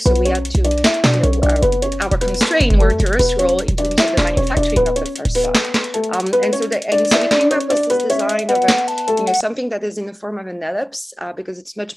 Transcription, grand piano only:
\new Staff \with { instrumentName = "Grand piano" } { \time 4/4 \key fis \phrygian \tempo 4 = 153 <b b'>8 <cis' cis''>8 r8 <d' d''>8 <e' e''>8 <d' d''>8 <cis' cis''>8 <d' d''>8 | <b b'>8 <cis' cis''>8 r8 <b b'>4. <a a'>8 r8 | <b b'>8 <cis' cis''>8 r8 <d' d''>8 <e' e''>8 <d' d''>8 <cis' cis''>8 <d' d''>8 | <b b'>8 <cis' cis''>8 r8 <b b'>4. <a a'>8 r8 |
<b b'>8 <cis' cis''>8 r8 <d' d''>8 <e' e''>8 <d' d''>8 <cis' cis''>8 <d' d''>8 | <b b'>8 <cis' cis''>8 r8 <b b'>4. <a a'>8 r8 | }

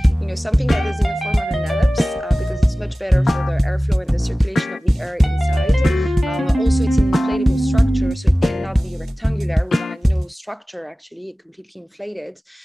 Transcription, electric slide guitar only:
\new Staff \with { instrumentName = "Electric slide guitar" } { \time 4/4 \key ees \lydian \tempo 4 = 93 r4 g''8 f''16 g''16 f''16 ees''16 d''8 ees''4~ | ees''4 r2. | fis''16 eis''16 d''16 c''16 fis'16 eis'16 d'16 cis'16 c'8 c'4.~ | c'8 r2. r8 | }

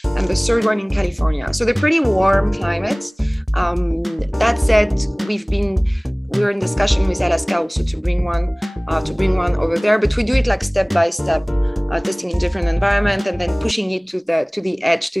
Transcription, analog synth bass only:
\new Staff \with { instrumentName = "Analog synth bass" } { \clef bass \time 4/4 \key g \minor \tempo 4 = 105 g,,8 g,,8 r8 d,8 bes,,8 g,,8 g,16 r16 d,16 aes,,16 | g,,8 g,,8 r8 d,8 r16 bes,,16 r16 bes,,16 r16 g,,16 c,16 cis,16 | c,8 c,8 r8 ees,8 d,8 c,8 c16 r16 bes,16 cis,16 | c,8 c,8 r8 ees,8 r16 c,16 r16 c,16 r16 bes,,16 a,,16 aes,,16 |
g,,8 g,,8 r8 d,8 bes,,8 g,,8 g,16 r16 d,16 aes,,16 | g,,8 g,,8 r8 d,8 r16 bes,,16 r16 bes,,16 r16 g,,16 c,16 cis,16 | }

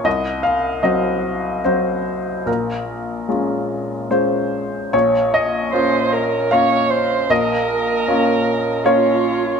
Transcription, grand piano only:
\new Staff \with { instrumentName = "Grand piano" } { \time 3/4 \key bes \minor \tempo 4 = 75 << { ees''8 f''8 ees''4 c''4 | bes'2 c''4 | des''8 ees''4. f''4 | ees''2 des''4 | } \\ { c,4 <ges c' ges'>4 <ges c' ges'>4 | bes,,4 <aes des' f'>4 <aes des' f'>4 | bes,,4 <bes des' f'>4 <bes des' f'>4 | bes,,4 <bes des' f'>4 <bes des' f'>4 | } >> }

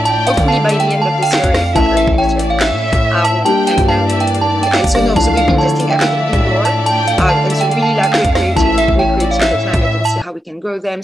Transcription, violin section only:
\new Staff \with { instrumentName = "Violin section" } { \time 4/4 \key d \minor \tempo 4 = 141 g''4 f''8 e''8 f''2 | e''4 cis''8 d''8 e''2 | g''4 f''8 e''8 d''4. d''8 | f''4 cis''8 d''8 e''2 |
g''4 f''8 e''8 f''2 | e''4 cis''8 d''8 e''2 | }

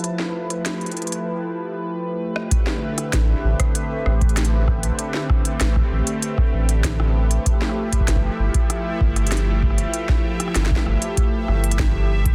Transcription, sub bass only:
\new Staff \with { instrumentName = "Sub bass" } { \clef bass \time 4/4 \key a \minor \tempo 4 = 97 r1 | r4 a,,16 r16 a,,16 r8. a,,4. | r4 a,,16 r16 a,,16 r8. a,,4. | r4 g,,16 r16 g,,16 r8. g,,4. |
r4 g,,16 r16 g,,16 r8. g,,8. g,,8. | }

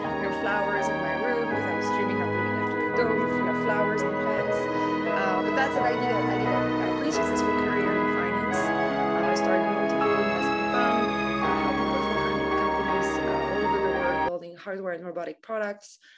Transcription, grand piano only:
\new Staff \with { instrumentName = "Grand piano" } { \time 4/4 \key dis \phrygian \tempo 4 = 84 << { <dis'' g'' ais''>4 <cis'' dis'' g''>4 <b' dis'' gis''>4. r8 | <e' gis' b'>4. cis''8 <gis' b' dis''>4 <gis' b' e''>4 | <b' dis'' fis''>4 <a' b' dis''>4 <gis' b' e''>4. r8 | <cis'' fis''>4 <cis'' e'' gis''>4 <gis'' cis''' e'''>4 dis'''4 |
<g'' ais'' cis'''>4. cis'''8 <dis'' g'' ais''>4. g''8 | } \\ { dis,8 cis'8 dis'8 g'8 gis,8 b8 dis'8 gis'8 | e,8 b8 dis'8 gis'8 b,8 b8 dis'8 gis'8 | b,,8 b8 dis'8 a'8 e,8 b8 dis'8 gis'8 | cis,8 cis'8 e'8 gis'8 gis,8 cis'8 e'8 gis'8 |
cis,8 ais8 dis'8 g'8 cis,8 ais8 dis'8 g'8 | } >> }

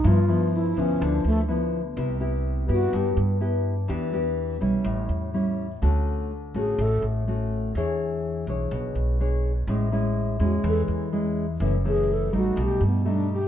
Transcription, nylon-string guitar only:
\new Staff \with { instrumentName = "Nylon-string guitar" } { \time 4/4 \key a \lydian \tempo 4 = 125 << { <f b e'>8 <f b e'>4 <f b e'>4. <f b e'>8 r8 | <b e' g'>8 <b e' g'>4 <b e' g'>4. <b e' g'>8 r8 | <b d' g'>8 <b d' g'>4 <g cis' e'>4. <g cis' e'>8 r8 | <a cis' fis'>4 r8 <a cis' fis'>4. <a cis' fis'>4 |
<d' gis' cis''>4. <d' gis' cis''>4. <d' gis' cis''>8 r8 | <gis cis' e'>8 <gis cis' e'>4 <gis cis' e'>4. <gis cis' e'>8 r8 | <e a cis'>8 <e a cis'>4 <g a dis'>4. <g a dis'>8 r8 | } \\ { g,2 d2 | c2 g,2 | e2 a,2 | d2 a,2 |
e2 b,2 | a,2 e2 | fis,2 b,2 | } >> }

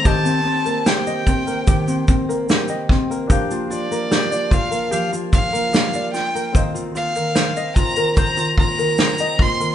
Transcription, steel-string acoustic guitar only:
\new Staff \with { instrumentName = "Steel-string acoustic guitar" } { \time 4/4 \key g \minor \tempo 4 = 74 ees16 bes16 c'16 bes16 c'16 g'16 c'16 bes16 ees16 bes16 c'16 bes16 c'16 g'16 c'16 bes16 | f16 bes16 d'16 bes16 d'16 f'16 d'16 bes16 f16 bes16 d'16 bes16 d'16 f'16 d'16 bes16 | ees16 ees16 bes16 ees16 bes16 c'16 bes16 ees16 ees16 ees16 bes16 ees16 bes16 c'16 bes16 ees16 | }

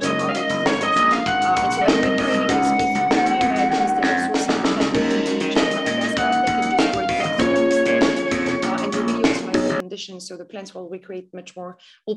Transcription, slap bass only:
\new Staff \with { instrumentName = "Slap bass" } { \clef bass \time 4/4 \key dis \minor \tempo 4 = 98 fis,,8 r16 fis,,16 gis,,8 ais,,8 gis,,8 ais,,8 gis,,16 bis,,16 ais,,16 bis,,16 | cis,8 r16 cis,16 dis,8 eis,8 dis,8 eis,8 r16 ais,,16 b,,16 cis,16 | dis,8 r16 dis16 r8 ais,8 dis,8 dis,8 dis16 r16 b,16 gis,,16 | ais,,8 r16 ais,16 r8 eis,8 ais,,8 ais,,8 ais,16 r16 b,,16 ais,,16 | }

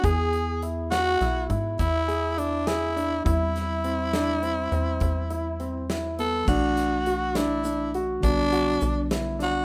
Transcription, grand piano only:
\new Staff \with { instrumentName = "Grand piano" } { \time 11/8 \key e \minor \tempo 4 = 102 gis'4 e'8 fis'8 e'8 e'4 gis'8 e'8 gis'8 d'8 | e'4 c'8 d'8 c'8 c'4 e'8 c'8 e'8 b8 | d'4 fis'8 d'8 d'8 fis'4 fis'8 d'8 e'8 d'8 | }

